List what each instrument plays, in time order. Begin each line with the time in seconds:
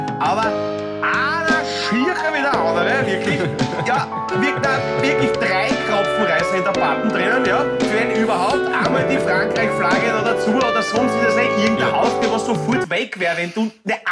Already playing: grand piano D#3 G#3 C4 F#5 G#5
0.08 mid tom
0.26 floor tom
0.43 fingered electric bass G#1, grand piano G#2 G#4 C5 D#5, kick, crash
0.79 ride
1.13 fingered electric bass F#1, ride
1.48 grand piano G#4 C5 F5, snare, ride
1.82 grand piano C6 D#6, ride
2.01 grand piano G#5 C6
2.17 grand piano F#5 A#5, ride
2.36 grand piano F5 G#5
2.52 fingered electric bass A1, grand piano A2 C4 G4 A4 B4 E5, kick, ride
2.59 grand piano C#4
2.89 ride
3.23 fingered electric bass G1, ride
3.59 grand piano F#5 A5, snare, ride
3.76 grand piano G5 B5
3.94 ride
4.12 grand piano A5 C#6
4.28 saxophone section F#4, grand piano E6, ride
4.46 grand piano E6 G6
4.63 fingered electric bass D2, grand piano C#3 C#4 E4 A4 C#5 E5, saxophone section C#4 F#4 A4, kick, crash
4.70 grand piano F#4
4.99 ride
5.34 fingered electric bass C#2, saxophone section C#5, kick, ride
5.69 grand piano D4 F#4 A4 D5 E5, saxophone section F#4 A4 D5, snare, ride
6.05 ride
6.39 saxophone section C#5, kick, ride
6.74 fingered electric bass D#2, grand piano D#3 B3 C4 F#4 A4 D#5, saxophone section F#4 A4 C5, kick, ride
7.10 saxophone section F#4 B4, ride
7.45 fingered electric bass C2, kick, ride
7.80 grand piano C4 F#4 A4 B4 D#5, saxophone section A4, snare, ride
8.15 ride
8.50 saxophone section F#4, kick, ride
8.84 fingered electric bass E2, grand piano E3 G3 D4 F#4 A4 E5, saxophone section D4 F#4 A4, kick, ride
9.20 saxophone section B4, ride
9.56 fingered electric bass D2, saxophone section F#4 G4 C#5, kick, ride
9.90 grand piano G3 D4 A4 E5 F#5, snare, ride
10.26 saxophone section B4, ride
10.61 saxophone section D5, kick, ride
10.96 fingered electric bass A1, grand piano A2 C#4 G4 A4 B4 F#5, saxophone section E4 G4 C#5, kick, ride
11.31 ride
11.66 fingered electric bass G1, kick, ride
12.01 grand piano C#4 G4 A4 B4 F#5, snare
12.22 snare
12.55 mid tom
12.72 saxophone section F#4, mid tom